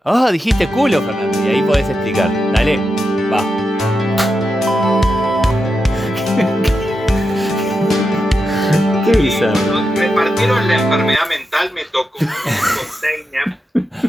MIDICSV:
0, 0, Header, 1, 4, 480
1, 0, Start_track
1, 0, Tempo, 821918
1, 297, Time_signature, 4, 2, 24, 8
1, 6513, End_track
2, 0, Start_track
2, 0, Title_t, "Twelve-string acoustic guitar"
2, 0, Program_c, 0, 25
2, 295, Note_on_c, 0, 55, 70
2, 417, Note_on_c, 0, 67, 46
2, 533, Note_on_c, 0, 62, 45
2, 652, Note_off_c, 0, 67, 0
2, 654, Note_on_c, 0, 67, 46
2, 766, Note_off_c, 0, 62, 0
2, 773, Note_on_c, 0, 62, 48
2, 893, Note_on_c, 0, 69, 50
2, 1008, Note_off_c, 0, 67, 0
2, 1010, Note_on_c, 0, 67, 49
2, 1128, Note_off_c, 0, 69, 0
2, 1130, Note_on_c, 0, 69, 54
2, 1247, Note_off_c, 0, 55, 0
2, 1250, Note_on_c, 0, 55, 66
2, 1367, Note_off_c, 0, 67, 0
2, 1370, Note_on_c, 0, 67, 46
2, 1484, Note_off_c, 0, 62, 0
2, 1491, Note_on_c, 0, 62, 45
2, 1613, Note_off_c, 0, 67, 0
2, 1616, Note_on_c, 0, 67, 48
2, 1727, Note_off_c, 0, 62, 0
2, 1734, Note_on_c, 0, 62, 53
2, 1854, Note_off_c, 0, 69, 0
2, 1856, Note_on_c, 0, 69, 55
2, 1970, Note_off_c, 0, 67, 0
2, 1972, Note_on_c, 0, 67, 50
2, 2090, Note_off_c, 0, 69, 0
2, 2092, Note_on_c, 0, 69, 49
2, 2214, Note_on_c, 0, 45, 69
2, 2264, Note_off_c, 0, 62, 0
2, 2332, Note_off_c, 0, 67, 0
2, 2334, Note_on_c, 0, 64, 50
2, 2455, Note_on_c, 0, 60, 44
2, 2568, Note_off_c, 0, 64, 0
2, 2575, Note_on_c, 0, 64, 49
2, 2692, Note_off_c, 0, 55, 0
2, 2694, Note_on_c, 0, 55, 56
2, 2712, Note_off_c, 0, 69, 0
2, 2819, Note_on_c, 0, 69, 54
2, 2932, Note_off_c, 0, 64, 0
2, 2939, Note_on_c, 0, 64, 52
2, 3057, Note_off_c, 0, 69, 0
2, 3060, Note_on_c, 0, 69, 49
2, 3170, Note_off_c, 0, 45, 0
2, 3177, Note_on_c, 0, 45, 60
2, 3292, Note_off_c, 0, 64, 0
2, 3299, Note_on_c, 0, 64, 49
2, 3412, Note_off_c, 0, 60, 0
2, 3419, Note_on_c, 0, 60, 51
2, 3531, Note_off_c, 0, 64, 0
2, 3538, Note_on_c, 0, 64, 46
2, 3656, Note_off_c, 0, 55, 0
2, 3659, Note_on_c, 0, 55, 54
2, 3775, Note_off_c, 0, 69, 0
2, 3777, Note_on_c, 0, 69, 54
2, 3893, Note_off_c, 0, 64, 0
2, 3900, Note_on_c, 0, 64, 53
2, 4016, Note_off_c, 0, 69, 0
2, 4018, Note_on_c, 0, 69, 50
2, 4136, Note_off_c, 0, 55, 0
2, 4138, Note_on_c, 0, 55, 76
2, 4185, Note_off_c, 0, 45, 0
2, 4186, Note_off_c, 0, 60, 0
2, 4187, Note_off_c, 0, 64, 0
2, 4257, Note_on_c, 0, 67, 51
2, 4275, Note_off_c, 0, 69, 0
2, 4380, Note_on_c, 0, 62, 46
2, 4496, Note_off_c, 0, 67, 0
2, 4498, Note_on_c, 0, 67, 51
2, 4614, Note_off_c, 0, 62, 0
2, 4621, Note_on_c, 0, 62, 51
2, 4740, Note_on_c, 0, 69, 55
2, 4856, Note_off_c, 0, 67, 0
2, 4859, Note_on_c, 0, 67, 54
2, 4977, Note_off_c, 0, 69, 0
2, 4979, Note_on_c, 0, 69, 54
2, 5096, Note_off_c, 0, 55, 0
2, 5098, Note_on_c, 0, 55, 67
2, 5217, Note_off_c, 0, 67, 0
2, 5220, Note_on_c, 0, 67, 49
2, 5332, Note_off_c, 0, 62, 0
2, 5339, Note_on_c, 0, 62, 48
2, 5455, Note_off_c, 0, 67, 0
2, 5458, Note_on_c, 0, 67, 50
2, 5571, Note_off_c, 0, 62, 0
2, 5578, Note_on_c, 0, 62, 57
2, 5694, Note_off_c, 0, 69, 0
2, 5696, Note_on_c, 0, 69, 56
2, 5813, Note_off_c, 0, 67, 0
2, 5815, Note_on_c, 0, 67, 55
2, 5933, Note_off_c, 0, 69, 0
2, 5935, Note_on_c, 0, 69, 52
2, 6053, Note_on_c, 0, 45, 67
2, 6106, Note_off_c, 0, 62, 0
2, 6172, Note_off_c, 0, 67, 0
2, 6174, Note_on_c, 0, 64, 58
2, 6296, Note_on_c, 0, 60, 48
2, 6408, Note_off_c, 0, 64, 0
2, 6415, Note_on_c, 0, 64, 50
2, 6513, Note_off_c, 0, 45, 0
2, 6513, Note_off_c, 0, 55, 0
2, 6513, Note_off_c, 0, 60, 0
2, 6513, Note_off_c, 0, 64, 0
2, 6513, Note_off_c, 0, 69, 0
2, 6513, End_track
3, 0, Start_track
3, 0, Title_t, "Analog synth pad"
3, 0, Program_c, 1, 89
3, 298, Note_on_c, 1, 57, 68
3, 302, Note_on_c, 1, 62, 59
3, 303, Note_on_c, 1, 55, 68
3, 303, Note_on_c, 1, 69, 77
3, 2199, Note_off_c, 1, 57, 0
3, 2200, Note_off_c, 1, 62, 0
3, 2201, Note_off_c, 1, 55, 0
3, 2201, Note_off_c, 1, 69, 0
3, 2215, Note_on_c, 1, 64, 63
3, 2215, Note_on_c, 1, 69, 83
3, 2217, Note_on_c, 1, 60, 64
3, 2219, Note_on_c, 1, 55, 72
3, 4117, Note_off_c, 1, 64, 0
3, 4118, Note_off_c, 1, 60, 0
3, 4119, Note_off_c, 1, 55, 0
3, 4136, Note_on_c, 1, 62, 68
3, 4138, Note_on_c, 1, 57, 66
3, 4140, Note_on_c, 1, 55, 70
3, 6037, Note_off_c, 1, 62, 0
3, 6039, Note_off_c, 1, 55, 0
3, 6039, Note_off_c, 1, 57, 0
3, 6052, Note_on_c, 1, 60, 69
3, 6056, Note_on_c, 1, 55, 74
3, 6057, Note_on_c, 1, 64, 72
3, 6513, Note_off_c, 1, 55, 0
3, 6513, Note_off_c, 1, 60, 0
3, 6513, Note_off_c, 1, 64, 0
3, 6513, Note_off_c, 1, 69, 0
3, 6513, End_track
4, 0, Start_track
4, 0, Title_t, "Drums"
4, 298, Note_on_c, 9, 36, 76
4, 298, Note_on_c, 9, 42, 58
4, 356, Note_off_c, 9, 36, 0
4, 356, Note_off_c, 9, 42, 0
4, 536, Note_on_c, 9, 42, 42
4, 594, Note_off_c, 9, 42, 0
4, 778, Note_on_c, 9, 42, 52
4, 836, Note_off_c, 9, 42, 0
4, 1018, Note_on_c, 9, 36, 67
4, 1018, Note_on_c, 9, 42, 40
4, 1076, Note_off_c, 9, 42, 0
4, 1077, Note_off_c, 9, 36, 0
4, 1255, Note_on_c, 9, 42, 59
4, 1314, Note_off_c, 9, 42, 0
4, 1496, Note_on_c, 9, 42, 38
4, 1498, Note_on_c, 9, 36, 68
4, 1555, Note_off_c, 9, 42, 0
4, 1556, Note_off_c, 9, 36, 0
4, 1737, Note_on_c, 9, 42, 71
4, 1795, Note_off_c, 9, 42, 0
4, 1975, Note_on_c, 9, 42, 43
4, 2034, Note_off_c, 9, 42, 0
4, 2216, Note_on_c, 9, 42, 55
4, 2274, Note_off_c, 9, 42, 0
4, 2456, Note_on_c, 9, 42, 43
4, 2515, Note_off_c, 9, 42, 0
4, 2696, Note_on_c, 9, 42, 57
4, 2755, Note_off_c, 9, 42, 0
4, 2933, Note_on_c, 9, 42, 40
4, 2936, Note_on_c, 9, 36, 62
4, 2992, Note_off_c, 9, 42, 0
4, 2995, Note_off_c, 9, 36, 0
4, 3174, Note_on_c, 9, 42, 58
4, 3176, Note_on_c, 9, 36, 77
4, 3233, Note_off_c, 9, 42, 0
4, 3234, Note_off_c, 9, 36, 0
4, 3418, Note_on_c, 9, 36, 65
4, 3418, Note_on_c, 9, 42, 44
4, 3476, Note_off_c, 9, 36, 0
4, 3476, Note_off_c, 9, 42, 0
4, 3657, Note_on_c, 9, 42, 72
4, 3715, Note_off_c, 9, 42, 0
4, 3898, Note_on_c, 9, 36, 70
4, 3898, Note_on_c, 9, 42, 45
4, 3957, Note_off_c, 9, 36, 0
4, 3957, Note_off_c, 9, 42, 0
4, 4137, Note_on_c, 9, 36, 80
4, 4139, Note_on_c, 9, 42, 61
4, 4196, Note_off_c, 9, 36, 0
4, 4197, Note_off_c, 9, 42, 0
4, 4376, Note_on_c, 9, 42, 45
4, 4434, Note_off_c, 9, 42, 0
4, 4615, Note_on_c, 9, 42, 53
4, 4616, Note_on_c, 9, 38, 81
4, 4673, Note_off_c, 9, 42, 0
4, 4674, Note_off_c, 9, 38, 0
4, 4853, Note_on_c, 9, 42, 42
4, 4856, Note_on_c, 9, 36, 75
4, 4911, Note_off_c, 9, 42, 0
4, 4915, Note_off_c, 9, 36, 0
4, 5095, Note_on_c, 9, 42, 55
4, 5154, Note_off_c, 9, 42, 0
4, 5335, Note_on_c, 9, 42, 41
4, 5336, Note_on_c, 9, 36, 66
4, 5393, Note_off_c, 9, 42, 0
4, 5395, Note_off_c, 9, 36, 0
4, 5576, Note_on_c, 9, 38, 96
4, 5577, Note_on_c, 9, 42, 73
4, 5635, Note_off_c, 9, 38, 0
4, 5635, Note_off_c, 9, 42, 0
4, 5815, Note_on_c, 9, 42, 44
4, 5873, Note_off_c, 9, 42, 0
4, 6053, Note_on_c, 9, 42, 61
4, 6112, Note_off_c, 9, 42, 0
4, 6295, Note_on_c, 9, 42, 44
4, 6354, Note_off_c, 9, 42, 0
4, 6513, End_track
0, 0, End_of_file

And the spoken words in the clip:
Ah, dijiste culo, Fernando, y ahí podés explicar. Dale, va. Qué bizarro. Cuando repartieron la enfermedad mental me tocó un container